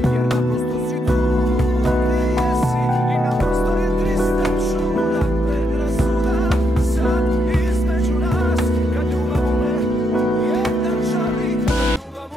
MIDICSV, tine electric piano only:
0, 0, Header, 1, 2, 480
1, 0, Start_track
1, 0, Tempo, 1034483
1, 1578, Time_signature, 4, 2, 24, 8
1, 5549, End_track
2, 0, Start_track
2, 0, Title_t, "Tine electric piano"
2, 0, Program_c, 0, 4
2, 0, Control_c, 0, 64, 127
2, 0, Note_on_c, 0, 57, 80
2, 0, Note_on_c, 0, 59, 78
2, 0, Note_on_c, 0, 63, 77
2, 0, Note_on_c, 0, 66, 73
2, 0, Note_on_c, 0, 71, 92
2, 13, Note_off_c, 0, 57, 0
2, 13, Note_on_c, 0, 57, 70
2, 15, Note_off_c, 0, 59, 0
2, 15, Note_on_c, 0, 59, 68
2, 20, Note_on_c, 0, 60, 55
2, 24, Note_off_c, 0, 66, 0
2, 24, Note_on_c, 0, 66, 69
2, 28, Note_off_c, 0, 71, 0
2, 28, Note_on_c, 0, 71, 78
2, 49, Note_off_c, 0, 60, 0
2, 50, Note_off_c, 0, 63, 0
2, 50, Note_on_c, 0, 63, 64
2, 387, Note_off_c, 0, 57, 0
2, 388, Note_off_c, 0, 59, 0
2, 392, Note_off_c, 0, 66, 0
2, 394, Note_off_c, 0, 71, 0
2, 405, Note_off_c, 0, 63, 0
2, 493, Note_on_c, 0, 57, 78
2, 496, Note_on_c, 0, 59, 71
2, 500, Note_on_c, 0, 63, 72
2, 504, Note_on_c, 0, 66, 75
2, 507, Note_on_c, 0, 71, 89
2, 774, Note_off_c, 0, 57, 0
2, 775, Note_off_c, 0, 59, 0
2, 777, Note_off_c, 0, 63, 0
2, 779, Note_off_c, 0, 66, 0
2, 781, Note_off_c, 0, 71, 0
2, 853, Note_on_c, 0, 57, 83
2, 857, Note_on_c, 0, 59, 71
2, 860, Note_on_c, 0, 63, 68
2, 860, Note_on_c, 0, 75, 65
2, 864, Note_on_c, 0, 66, 68
2, 868, Note_on_c, 0, 71, 91
2, 1082, Note_off_c, 0, 75, 0
2, 1099, Note_on_c, 0, 78, 73
2, 1100, Note_on_c, 0, 83, 58
2, 1210, Note_off_c, 0, 78, 0
2, 1213, Note_off_c, 0, 83, 0
2, 1221, Note_on_c, 0, 78, 68
2, 1221, Note_on_c, 0, 81, 67
2, 1331, Note_off_c, 0, 78, 0
2, 1334, Note_off_c, 0, 81, 0
2, 1341, Note_on_c, 0, 78, 63
2, 1341, Note_on_c, 0, 79, 68
2, 1412, Note_off_c, 0, 57, 0
2, 1414, Note_off_c, 0, 59, 0
2, 1416, Note_off_c, 0, 63, 0
2, 1418, Note_off_c, 0, 66, 0
2, 1420, Note_off_c, 0, 71, 0
2, 1453, Note_off_c, 0, 78, 0
2, 1461, Note_on_c, 0, 75, 64
2, 1563, Note_off_c, 0, 79, 0
2, 1573, Note_on_c, 0, 55, 112
2, 1577, Note_on_c, 0, 62, 98
2, 1582, Note_on_c, 0, 64, 95
2, 1583, Control_c, 0, 64, 0
2, 1586, Note_on_c, 0, 66, 97
2, 1589, Note_on_c, 0, 71, 119
2, 1674, Control_c, 0, 64, 127
2, 1687, Note_off_c, 0, 75, 0
2, 1854, Note_off_c, 0, 55, 0
2, 1856, Note_off_c, 0, 62, 0
2, 1858, Note_off_c, 0, 64, 0
2, 1860, Note_off_c, 0, 66, 0
2, 1862, Note_off_c, 0, 71, 0
2, 1931, Note_on_c, 0, 55, 78
2, 1935, Note_on_c, 0, 62, 73
2, 1940, Note_on_c, 0, 64, 70
2, 1942, Note_on_c, 0, 66, 74
2, 1947, Note_on_c, 0, 71, 93
2, 2293, Note_on_c, 0, 57, 82
2, 2295, Note_off_c, 0, 55, 0
2, 2296, Note_off_c, 0, 64, 0
2, 2297, Note_off_c, 0, 62, 0
2, 2297, Note_on_c, 0, 60, 79
2, 2300, Note_off_c, 0, 66, 0
2, 2301, Note_on_c, 0, 64, 78
2, 2302, Note_off_c, 0, 71, 0
2, 2304, Control_c, 0, 64, 0
2, 2305, Note_on_c, 0, 67, 80
2, 2309, Note_on_c, 0, 71, 88
2, 2394, Control_c, 0, 64, 127
2, 2680, Note_off_c, 0, 57, 0
2, 2681, Note_off_c, 0, 60, 0
2, 2684, Note_off_c, 0, 64, 0
2, 2685, Note_off_c, 0, 67, 0
2, 2687, Note_off_c, 0, 71, 0
2, 2774, Note_on_c, 0, 57, 72
2, 2778, Note_on_c, 0, 59, 52
2, 2782, Note_on_c, 0, 64, 68
2, 2784, Note_on_c, 0, 67, 67
2, 2790, Note_on_c, 0, 71, 80
2, 2807, Note_on_c, 0, 60, 65
2, 2808, Note_off_c, 0, 59, 0
2, 3147, Note_off_c, 0, 57, 0
2, 3151, Note_off_c, 0, 64, 0
2, 3152, Note_off_c, 0, 67, 0
2, 3155, Note_off_c, 0, 71, 0
2, 3164, Note_off_c, 0, 60, 0
2, 3255, Note_on_c, 0, 57, 80
2, 3258, Note_on_c, 0, 59, 75
2, 3262, Note_on_c, 0, 63, 80
2, 3264, Control_c, 0, 64, 0
2, 3266, Note_on_c, 0, 66, 77
2, 3270, Note_on_c, 0, 71, 94
2, 3339, Control_c, 0, 64, 127
2, 3736, Note_off_c, 0, 57, 0
2, 3738, Note_off_c, 0, 59, 0
2, 3740, Note_off_c, 0, 63, 0
2, 3742, Note_off_c, 0, 66, 0
2, 3744, Note_off_c, 0, 71, 0
2, 3855, Note_on_c, 0, 57, 70
2, 3859, Note_on_c, 0, 59, 64
2, 3863, Note_on_c, 0, 63, 68
2, 3866, Note_on_c, 0, 66, 64
2, 3870, Note_on_c, 0, 70, 62
2, 3894, Note_off_c, 0, 70, 0
2, 3901, Note_on_c, 0, 71, 79
2, 4227, Note_off_c, 0, 57, 0
2, 4229, Note_off_c, 0, 59, 0
2, 4231, Note_off_c, 0, 63, 0
2, 4233, Note_off_c, 0, 66, 0
2, 4251, Note_off_c, 0, 71, 0
2, 4335, Note_on_c, 0, 57, 83
2, 4339, Note_on_c, 0, 59, 74
2, 4343, Note_on_c, 0, 63, 73
2, 4346, Note_on_c, 0, 66, 73
2, 4350, Note_on_c, 0, 71, 88
2, 4615, Note_off_c, 0, 57, 0
2, 4617, Note_off_c, 0, 59, 0
2, 4619, Note_off_c, 0, 63, 0
2, 4620, Note_off_c, 0, 66, 0
2, 4622, Note_off_c, 0, 71, 0
2, 4695, Note_on_c, 0, 57, 79
2, 4699, Note_on_c, 0, 59, 72
2, 4702, Note_on_c, 0, 63, 76
2, 4706, Note_on_c, 0, 66, 75
2, 4710, Note_on_c, 0, 71, 88
2, 5253, Note_off_c, 0, 57, 0
2, 5255, Note_off_c, 0, 59, 0
2, 5257, Note_off_c, 0, 63, 0
2, 5259, Note_off_c, 0, 66, 0
2, 5261, Note_off_c, 0, 71, 0
2, 5414, Note_on_c, 0, 55, 113
2, 5418, Note_on_c, 0, 60, 102
2, 5422, Note_on_c, 0, 62, 109
2, 5425, Control_c, 0, 64, 0
2, 5426, Note_on_c, 0, 64, 99
2, 5430, Note_on_c, 0, 71, 127
2, 5513, Control_c, 0, 64, 127
2, 5549, Note_off_c, 0, 55, 0
2, 5549, Note_off_c, 0, 60, 0
2, 5549, Note_off_c, 0, 62, 0
2, 5549, Note_off_c, 0, 64, 0
2, 5549, Note_off_c, 0, 71, 0
2, 5549, End_track
0, 0, End_of_file